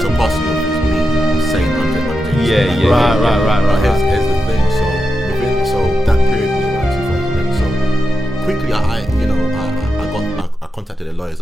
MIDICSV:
0, 0, Header, 1, 11, 480
1, 0, Start_track
1, 0, Tempo, 500000
1, 71, Time_signature, 12, 3, 24, 8
1, 9996, End_track
2, 0, Start_track
2, 0, Title_t, "Flute"
2, 0, Program_c, 0, 73
2, 77, Note_on_c, 0, 75, 98
2, 794, Note_off_c, 0, 75, 0
2, 805, Note_on_c, 0, 75, 90
2, 1517, Note_on_c, 0, 72, 96
2, 1532, Note_off_c, 0, 75, 0
2, 1997, Note_on_c, 0, 70, 77
2, 2011, Note_off_c, 0, 72, 0
2, 2229, Note_off_c, 0, 70, 0
2, 2235, Note_on_c, 0, 70, 82
2, 2703, Note_off_c, 0, 70, 0
2, 2713, Note_on_c, 0, 74, 83
2, 2944, Note_on_c, 0, 75, 85
2, 2958, Note_off_c, 0, 74, 0
2, 3670, Note_on_c, 0, 79, 88
2, 3684, Note_off_c, 0, 75, 0
2, 4138, Note_off_c, 0, 79, 0
2, 4380, Note_on_c, 0, 81, 93
2, 5110, Note_on_c, 0, 79, 86
2, 5124, Note_off_c, 0, 81, 0
2, 5830, Note_off_c, 0, 79, 0
2, 5838, Note_on_c, 0, 79, 95
2, 6559, Note_on_c, 0, 77, 79
2, 6574, Note_off_c, 0, 79, 0
2, 7264, Note_on_c, 0, 75, 80
2, 7278, Note_off_c, 0, 77, 0
2, 7985, Note_off_c, 0, 75, 0
2, 7991, Note_on_c, 0, 75, 68
2, 8461, Note_off_c, 0, 75, 0
2, 8724, Note_on_c, 0, 72, 78
2, 9454, Note_on_c, 0, 75, 68
2, 9469, Note_off_c, 0, 72, 0
2, 9916, Note_off_c, 0, 75, 0
2, 9921, Note_on_c, 0, 74, 65
2, 9996, Note_off_c, 0, 74, 0
2, 9996, End_track
3, 0, Start_track
3, 0, Title_t, "Trumpet"
3, 0, Program_c, 1, 56
3, 0, Note_on_c, 1, 77, 91
3, 82, Note_on_c, 1, 75, 103
3, 96, Note_off_c, 1, 77, 0
3, 793, Note_off_c, 1, 75, 0
3, 799, Note_on_c, 1, 75, 95
3, 1518, Note_on_c, 1, 72, 94
3, 1532, Note_off_c, 1, 75, 0
3, 2000, Note_on_c, 1, 70, 79
3, 2014, Note_off_c, 1, 72, 0
3, 2230, Note_off_c, 1, 70, 0
3, 2236, Note_on_c, 1, 70, 91
3, 2704, Note_off_c, 1, 70, 0
3, 2720, Note_on_c, 1, 74, 85
3, 2951, Note_off_c, 1, 74, 0
3, 2956, Note_on_c, 1, 75, 87
3, 3678, Note_on_c, 1, 79, 88
3, 3693, Note_off_c, 1, 75, 0
3, 4142, Note_off_c, 1, 79, 0
3, 4396, Note_on_c, 1, 81, 94
3, 5117, Note_on_c, 1, 79, 88
3, 5132, Note_off_c, 1, 81, 0
3, 5829, Note_off_c, 1, 79, 0
3, 5835, Note_on_c, 1, 79, 91
3, 6549, Note_on_c, 1, 77, 74
3, 6563, Note_off_c, 1, 79, 0
3, 7270, Note_off_c, 1, 77, 0
3, 7278, Note_on_c, 1, 75, 82
3, 7980, Note_off_c, 1, 75, 0
3, 7997, Note_on_c, 1, 75, 68
3, 8464, Note_off_c, 1, 75, 0
3, 8721, Note_on_c, 1, 72, 79
3, 9398, Note_off_c, 1, 72, 0
3, 9437, Note_on_c, 1, 75, 65
3, 9915, Note_on_c, 1, 74, 64
3, 9929, Note_off_c, 1, 75, 0
3, 9996, Note_off_c, 1, 74, 0
3, 9996, End_track
4, 0, Start_track
4, 0, Title_t, "Violin section"
4, 0, Program_c, 2, 48
4, 80, Note_on_c, 2, 75, 97
4, 781, Note_off_c, 2, 75, 0
4, 793, Note_on_c, 2, 75, 101
4, 1497, Note_off_c, 2, 75, 0
4, 1508, Note_on_c, 2, 72, 96
4, 1988, Note_on_c, 2, 70, 76
4, 1989, Note_off_c, 2, 72, 0
4, 2217, Note_off_c, 2, 70, 0
4, 2228, Note_on_c, 2, 70, 84
4, 2700, Note_off_c, 2, 70, 0
4, 2703, Note_on_c, 2, 74, 81
4, 2942, Note_off_c, 2, 74, 0
4, 2963, Note_on_c, 2, 75, 78
4, 3672, Note_on_c, 2, 79, 94
4, 3677, Note_off_c, 2, 75, 0
4, 4384, Note_on_c, 2, 81, 93
4, 4391, Note_off_c, 2, 79, 0
4, 5107, Note_off_c, 2, 81, 0
4, 5116, Note_on_c, 2, 79, 84
4, 5819, Note_off_c, 2, 79, 0
4, 5832, Note_on_c, 2, 79, 88
4, 6537, Note_off_c, 2, 79, 0
4, 6548, Note_on_c, 2, 77, 85
4, 7255, Note_off_c, 2, 77, 0
4, 7266, Note_on_c, 2, 75, 74
4, 7977, Note_off_c, 2, 75, 0
4, 7989, Note_on_c, 2, 75, 62
4, 8460, Note_off_c, 2, 75, 0
4, 8716, Note_on_c, 2, 72, 68
4, 9395, Note_off_c, 2, 72, 0
4, 9442, Note_on_c, 2, 75, 71
4, 9900, Note_on_c, 2, 74, 63
4, 9907, Note_off_c, 2, 75, 0
4, 9996, Note_off_c, 2, 74, 0
4, 9996, End_track
5, 0, Start_track
5, 0, Title_t, "Violin section"
5, 0, Program_c, 3, 48
5, 67, Note_on_c, 3, 70, 96
5, 774, Note_off_c, 3, 70, 0
5, 793, Note_on_c, 3, 67, 85
5, 1512, Note_off_c, 3, 67, 0
5, 1522, Note_on_c, 3, 67, 83
5, 2222, Note_off_c, 3, 67, 0
5, 2239, Note_on_c, 3, 70, 89
5, 2941, Note_off_c, 3, 70, 0
5, 2967, Note_on_c, 3, 72, 83
5, 3194, Note_off_c, 3, 72, 0
5, 3201, Note_on_c, 3, 69, 76
5, 3431, Note_off_c, 3, 69, 0
5, 3443, Note_on_c, 3, 67, 63
5, 3677, Note_off_c, 3, 67, 0
5, 3681, Note_on_c, 3, 75, 93
5, 4382, Note_off_c, 3, 75, 0
5, 4405, Note_on_c, 3, 72, 81
5, 4638, Note_off_c, 3, 72, 0
5, 4640, Note_on_c, 3, 74, 75
5, 4871, Note_on_c, 3, 72, 72
5, 4875, Note_off_c, 3, 74, 0
5, 5111, Note_off_c, 3, 72, 0
5, 5117, Note_on_c, 3, 75, 85
5, 5353, Note_on_c, 3, 74, 81
5, 5354, Note_off_c, 3, 75, 0
5, 5590, Note_on_c, 3, 72, 74
5, 5592, Note_off_c, 3, 74, 0
5, 5822, Note_on_c, 3, 75, 85
5, 5825, Note_off_c, 3, 72, 0
5, 6544, Note_on_c, 3, 74, 75
5, 6546, Note_off_c, 3, 75, 0
5, 6782, Note_off_c, 3, 74, 0
5, 6782, Note_on_c, 3, 72, 69
5, 7026, Note_off_c, 3, 72, 0
5, 7027, Note_on_c, 3, 70, 67
5, 7269, Note_off_c, 3, 70, 0
5, 7271, Note_on_c, 3, 69, 68
5, 7510, Note_on_c, 3, 67, 60
5, 7511, Note_off_c, 3, 69, 0
5, 7750, Note_off_c, 3, 67, 0
5, 7756, Note_on_c, 3, 69, 60
5, 7993, Note_off_c, 3, 69, 0
5, 7995, Note_on_c, 3, 67, 65
5, 8698, Note_off_c, 3, 67, 0
5, 8717, Note_on_c, 3, 68, 62
5, 8949, Note_off_c, 3, 68, 0
5, 8959, Note_on_c, 3, 72, 60
5, 9190, Note_off_c, 3, 72, 0
5, 9191, Note_on_c, 3, 70, 57
5, 9431, Note_off_c, 3, 70, 0
5, 9436, Note_on_c, 3, 68, 64
5, 9996, Note_off_c, 3, 68, 0
5, 9996, End_track
6, 0, Start_track
6, 0, Title_t, "Viola section"
6, 0, Program_c, 4, 48
6, 66, Note_on_c, 4, 63, 69
6, 71, Note_on_c, 4, 70, 70
6, 291, Note_off_c, 4, 63, 0
6, 294, Note_off_c, 4, 70, 0
6, 318, Note_on_c, 4, 67, 67
6, 318, Note_on_c, 4, 75, 65
6, 554, Note_off_c, 4, 75, 0
6, 555, Note_off_c, 4, 67, 0
6, 562, Note_on_c, 4, 63, 67
6, 563, Note_on_c, 4, 70, 70
6, 797, Note_off_c, 4, 63, 0
6, 797, Note_off_c, 4, 70, 0
6, 803, Note_on_c, 4, 67, 66
6, 807, Note_on_c, 4, 75, 69
6, 1037, Note_off_c, 4, 67, 0
6, 1039, Note_off_c, 4, 75, 0
6, 1044, Note_on_c, 4, 63, 65
6, 1044, Note_on_c, 4, 70, 64
6, 1261, Note_off_c, 4, 63, 0
6, 1261, Note_off_c, 4, 70, 0
6, 1276, Note_on_c, 4, 67, 65
6, 1280, Note_on_c, 4, 75, 65
6, 1513, Note_off_c, 4, 67, 0
6, 1515, Note_off_c, 4, 75, 0
6, 1519, Note_on_c, 4, 63, 73
6, 1519, Note_on_c, 4, 70, 72
6, 1755, Note_off_c, 4, 63, 0
6, 1755, Note_off_c, 4, 70, 0
6, 1764, Note_on_c, 4, 67, 64
6, 1765, Note_on_c, 4, 75, 68
6, 1992, Note_on_c, 4, 63, 61
6, 1997, Note_off_c, 4, 67, 0
6, 1997, Note_on_c, 4, 70, 65
6, 1998, Note_off_c, 4, 75, 0
6, 2214, Note_off_c, 4, 63, 0
6, 2217, Note_off_c, 4, 70, 0
6, 2234, Note_on_c, 4, 75, 69
6, 2235, Note_on_c, 4, 67, 68
6, 2472, Note_off_c, 4, 75, 0
6, 2473, Note_off_c, 4, 67, 0
6, 2476, Note_on_c, 4, 70, 64
6, 2479, Note_on_c, 4, 63, 62
6, 2713, Note_off_c, 4, 70, 0
6, 2715, Note_off_c, 4, 63, 0
6, 2718, Note_on_c, 4, 67, 60
6, 2719, Note_on_c, 4, 75, 64
6, 2954, Note_off_c, 4, 67, 0
6, 2955, Note_off_c, 4, 75, 0
6, 2959, Note_on_c, 4, 63, 73
6, 2960, Note_on_c, 4, 72, 71
6, 3178, Note_off_c, 4, 63, 0
6, 3179, Note_off_c, 4, 72, 0
6, 3191, Note_on_c, 4, 67, 65
6, 3192, Note_on_c, 4, 75, 67
6, 3431, Note_off_c, 4, 67, 0
6, 3431, Note_off_c, 4, 75, 0
6, 3438, Note_on_c, 4, 72, 66
6, 3445, Note_on_c, 4, 63, 71
6, 3674, Note_off_c, 4, 72, 0
6, 3678, Note_off_c, 4, 63, 0
6, 3683, Note_on_c, 4, 67, 63
6, 3684, Note_on_c, 4, 75, 64
6, 3917, Note_off_c, 4, 67, 0
6, 3917, Note_off_c, 4, 75, 0
6, 3918, Note_on_c, 4, 72, 60
6, 3919, Note_on_c, 4, 63, 60
6, 4138, Note_off_c, 4, 63, 0
6, 4138, Note_off_c, 4, 72, 0
6, 4159, Note_on_c, 4, 67, 62
6, 4164, Note_on_c, 4, 75, 61
6, 4394, Note_on_c, 4, 63, 75
6, 4395, Note_off_c, 4, 67, 0
6, 4396, Note_on_c, 4, 72, 67
6, 4397, Note_off_c, 4, 75, 0
6, 4632, Note_off_c, 4, 63, 0
6, 4633, Note_off_c, 4, 72, 0
6, 4638, Note_on_c, 4, 75, 61
6, 4640, Note_on_c, 4, 67, 65
6, 4874, Note_off_c, 4, 75, 0
6, 4875, Note_off_c, 4, 67, 0
6, 4881, Note_on_c, 4, 63, 60
6, 4882, Note_on_c, 4, 72, 63
6, 5099, Note_off_c, 4, 63, 0
6, 5100, Note_off_c, 4, 72, 0
6, 5114, Note_on_c, 4, 67, 59
6, 5118, Note_on_c, 4, 75, 63
6, 5352, Note_off_c, 4, 67, 0
6, 5354, Note_off_c, 4, 75, 0
6, 5363, Note_on_c, 4, 72, 57
6, 5367, Note_on_c, 4, 63, 58
6, 5597, Note_off_c, 4, 72, 0
6, 5599, Note_off_c, 4, 63, 0
6, 5599, Note_on_c, 4, 75, 54
6, 5603, Note_on_c, 4, 67, 56
6, 5835, Note_off_c, 4, 75, 0
6, 5837, Note_off_c, 4, 67, 0
6, 5839, Note_on_c, 4, 72, 63
6, 5842, Note_on_c, 4, 63, 58
6, 6058, Note_off_c, 4, 72, 0
6, 6060, Note_off_c, 4, 63, 0
6, 6077, Note_on_c, 4, 75, 58
6, 6079, Note_on_c, 4, 67, 58
6, 6314, Note_off_c, 4, 75, 0
6, 6315, Note_off_c, 4, 67, 0
6, 6320, Note_on_c, 4, 63, 58
6, 6324, Note_on_c, 4, 72, 62
6, 6550, Note_on_c, 4, 67, 58
6, 6554, Note_on_c, 4, 75, 58
6, 6555, Note_off_c, 4, 63, 0
6, 6557, Note_off_c, 4, 72, 0
6, 6791, Note_off_c, 4, 67, 0
6, 6792, Note_off_c, 4, 75, 0
6, 6794, Note_on_c, 4, 72, 54
6, 6797, Note_on_c, 4, 63, 57
6, 7016, Note_off_c, 4, 72, 0
6, 7017, Note_off_c, 4, 63, 0
6, 7029, Note_on_c, 4, 67, 54
6, 7031, Note_on_c, 4, 75, 53
6, 7270, Note_off_c, 4, 67, 0
6, 7271, Note_off_c, 4, 75, 0
6, 7272, Note_on_c, 4, 63, 65
6, 7280, Note_on_c, 4, 72, 62
6, 7511, Note_off_c, 4, 63, 0
6, 7516, Note_off_c, 4, 72, 0
6, 7519, Note_on_c, 4, 67, 55
6, 7520, Note_on_c, 4, 75, 55
6, 7755, Note_off_c, 4, 67, 0
6, 7756, Note_off_c, 4, 75, 0
6, 7765, Note_on_c, 4, 72, 50
6, 7771, Note_on_c, 4, 63, 51
6, 7982, Note_off_c, 4, 72, 0
6, 7985, Note_off_c, 4, 63, 0
6, 8009, Note_on_c, 4, 75, 56
6, 8014, Note_on_c, 4, 67, 53
6, 8240, Note_off_c, 4, 75, 0
6, 8242, Note_off_c, 4, 67, 0
6, 8252, Note_on_c, 4, 63, 52
6, 8253, Note_on_c, 4, 72, 51
6, 8482, Note_off_c, 4, 63, 0
6, 8482, Note_off_c, 4, 72, 0
6, 8491, Note_on_c, 4, 67, 52
6, 8496, Note_on_c, 4, 75, 47
6, 8721, Note_off_c, 4, 67, 0
6, 8723, Note_off_c, 4, 75, 0
6, 8723, Note_on_c, 4, 72, 53
6, 8725, Note_on_c, 4, 63, 54
6, 8941, Note_off_c, 4, 63, 0
6, 8941, Note_off_c, 4, 72, 0
6, 8960, Note_on_c, 4, 68, 47
6, 8965, Note_on_c, 4, 75, 48
6, 9195, Note_off_c, 4, 68, 0
6, 9198, Note_off_c, 4, 75, 0
6, 9204, Note_on_c, 4, 63, 48
6, 9209, Note_on_c, 4, 72, 53
6, 9437, Note_on_c, 4, 68, 49
6, 9438, Note_off_c, 4, 63, 0
6, 9438, Note_on_c, 4, 75, 47
6, 9440, Note_off_c, 4, 72, 0
6, 9673, Note_on_c, 4, 63, 48
6, 9674, Note_off_c, 4, 68, 0
6, 9674, Note_off_c, 4, 75, 0
6, 9678, Note_on_c, 4, 72, 45
6, 9895, Note_off_c, 4, 63, 0
6, 9898, Note_off_c, 4, 72, 0
6, 9919, Note_on_c, 4, 68, 45
6, 9921, Note_on_c, 4, 75, 45
6, 9996, Note_off_c, 4, 68, 0
6, 9996, Note_off_c, 4, 75, 0
6, 9996, End_track
7, 0, Start_track
7, 0, Title_t, "Woodwind section"
7, 0, Program_c, 5, 71
7, 68, Note_on_c, 5, 67, 96
7, 68, Note_on_c, 5, 75, 92
7, 70, Note_on_c, 5, 55, 90
7, 70, Note_on_c, 5, 70, 88
7, 2911, Note_off_c, 5, 67, 0
7, 2911, Note_off_c, 5, 75, 0
7, 2912, Note_off_c, 5, 55, 0
7, 2912, Note_off_c, 5, 70, 0
7, 2959, Note_on_c, 5, 67, 86
7, 2960, Note_on_c, 5, 75, 84
7, 2963, Note_on_c, 5, 72, 87
7, 2968, Note_on_c, 5, 55, 84
7, 5797, Note_off_c, 5, 67, 0
7, 5797, Note_off_c, 5, 75, 0
7, 5801, Note_off_c, 5, 55, 0
7, 5824, Note_off_c, 5, 72, 0
7, 5827, Note_on_c, 5, 67, 81
7, 5828, Note_on_c, 5, 75, 79
7, 5829, Note_on_c, 5, 55, 83
7, 5836, Note_on_c, 5, 72, 79
7, 8670, Note_off_c, 5, 67, 0
7, 8672, Note_off_c, 5, 55, 0
7, 8716, Note_on_c, 5, 56, 66
7, 8717, Note_on_c, 5, 63, 71
7, 9996, Note_off_c, 5, 56, 0
7, 9996, Note_off_c, 5, 63, 0
7, 9996, Note_off_c, 5, 72, 0
7, 9996, Note_off_c, 5, 75, 0
7, 9996, End_track
8, 0, Start_track
8, 0, Title_t, "French horn section"
8, 0, Program_c, 6, 60
8, 65, Note_on_c, 6, 63, 123
8, 779, Note_off_c, 6, 63, 0
8, 791, Note_on_c, 6, 63, 108
8, 1496, Note_off_c, 6, 63, 0
8, 1508, Note_on_c, 6, 60, 107
8, 1987, Note_on_c, 6, 58, 85
8, 1989, Note_off_c, 6, 60, 0
8, 2199, Note_off_c, 6, 58, 0
8, 2210, Note_on_c, 6, 58, 100
8, 2691, Note_off_c, 6, 58, 0
8, 2694, Note_on_c, 6, 62, 103
8, 2936, Note_on_c, 6, 63, 92
8, 2942, Note_off_c, 6, 62, 0
8, 3659, Note_on_c, 6, 67, 110
8, 3663, Note_off_c, 6, 63, 0
8, 4201, Note_off_c, 6, 67, 0
8, 4364, Note_on_c, 6, 69, 107
8, 5083, Note_off_c, 6, 69, 0
8, 5103, Note_on_c, 6, 67, 107
8, 5806, Note_off_c, 6, 67, 0
8, 5818, Note_on_c, 6, 67, 100
8, 6530, Note_off_c, 6, 67, 0
8, 6530, Note_on_c, 6, 65, 97
8, 7246, Note_off_c, 6, 65, 0
8, 7268, Note_on_c, 6, 63, 82
8, 7976, Note_off_c, 6, 63, 0
8, 7988, Note_on_c, 6, 63, 74
8, 8460, Note_off_c, 6, 63, 0
8, 8701, Note_on_c, 6, 60, 87
8, 9388, Note_off_c, 6, 60, 0
8, 9418, Note_on_c, 6, 63, 85
8, 9904, Note_off_c, 6, 63, 0
8, 9911, Note_on_c, 6, 62, 75
8, 9996, Note_off_c, 6, 62, 0
8, 9996, End_track
9, 0, Start_track
9, 0, Title_t, "Cello section"
9, 0, Program_c, 7, 48
9, 72, Note_on_c, 7, 39, 91
9, 2913, Note_off_c, 7, 39, 0
9, 2952, Note_on_c, 7, 36, 78
9, 5793, Note_off_c, 7, 36, 0
9, 5832, Note_on_c, 7, 36, 70
9, 8673, Note_off_c, 7, 36, 0
9, 8710, Note_on_c, 7, 44, 64
9, 9996, Note_off_c, 7, 44, 0
9, 9996, End_track
10, 0, Start_track
10, 0, Title_t, "Double bass section"
10, 0, Program_c, 8, 48
10, 75, Note_on_c, 8, 39, 86
10, 2914, Note_off_c, 8, 39, 0
10, 2953, Note_on_c, 8, 36, 86
10, 5794, Note_off_c, 8, 36, 0
10, 5841, Note_on_c, 8, 36, 75
10, 8678, Note_off_c, 8, 36, 0
10, 8710, Note_on_c, 8, 32, 70
10, 9996, Note_off_c, 8, 32, 0
10, 9996, End_track
11, 0, Start_track
11, 0, Title_t, "Taiko and cinematic ensemble drums"
11, 80, Note_on_c, 9, 41, 96
11, 176, Note_off_c, 9, 41, 0
11, 796, Note_on_c, 9, 41, 81
11, 892, Note_off_c, 9, 41, 0
11, 1038, Note_on_c, 9, 43, 65
11, 1134, Note_off_c, 9, 43, 0
11, 1281, Note_on_c, 9, 43, 51
11, 1377, Note_off_c, 9, 43, 0
11, 1518, Note_on_c, 9, 41, 81
11, 1614, Note_off_c, 9, 41, 0
11, 2236, Note_on_c, 9, 47, 94
11, 2332, Note_off_c, 9, 47, 0
11, 2470, Note_on_c, 9, 47, 98
11, 2566, Note_off_c, 9, 47, 0
11, 2719, Note_on_c, 9, 43, 94
11, 2815, Note_off_c, 9, 43, 0
11, 2956, Note_on_c, 9, 41, 93
11, 3052, Note_off_c, 9, 41, 0
11, 3679, Note_on_c, 9, 41, 78
11, 3775, Note_off_c, 9, 41, 0
11, 3922, Note_on_c, 9, 43, 64
11, 4018, Note_off_c, 9, 43, 0
11, 4158, Note_on_c, 9, 43, 49
11, 4254, Note_off_c, 9, 43, 0
11, 4392, Note_on_c, 9, 41, 82
11, 4488, Note_off_c, 9, 41, 0
11, 5596, Note_on_c, 9, 43, 46
11, 5692, Note_off_c, 9, 43, 0
11, 5830, Note_on_c, 9, 41, 97
11, 5926, Note_off_c, 9, 41, 0
11, 6556, Note_on_c, 9, 41, 74
11, 6652, Note_off_c, 9, 41, 0
11, 6801, Note_on_c, 9, 43, 57
11, 6897, Note_off_c, 9, 43, 0
11, 7047, Note_on_c, 9, 43, 49
11, 7143, Note_off_c, 9, 43, 0
11, 7277, Note_on_c, 9, 41, 79
11, 7373, Note_off_c, 9, 41, 0
11, 8478, Note_on_c, 9, 43, 45
11, 8574, Note_off_c, 9, 43, 0
11, 8718, Note_on_c, 9, 41, 89
11, 8814, Note_off_c, 9, 41, 0
11, 9433, Note_on_c, 9, 41, 73
11, 9529, Note_off_c, 9, 41, 0
11, 9996, End_track
0, 0, End_of_file